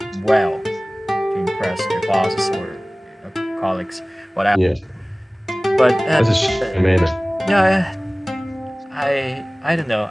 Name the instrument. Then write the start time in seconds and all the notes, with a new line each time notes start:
oud
0.00 F4
0.28 G4
0.65 A4
1.08 G4
1.47 A4
1.63 A#4
1.79 C5
1.90 A#4
2.02 A4
2.14 G4
2.24 A4
2.38 G4
2.53 F4
3.36 E4
5.48 F4
5.64 G4
5.78 A4
5.89 G4
5.99 F4
6.13 E4
6.42 G4
6.48 F4
6.98 E4
7.40 C4
7.48 D4
8.27 C4
9.02 C4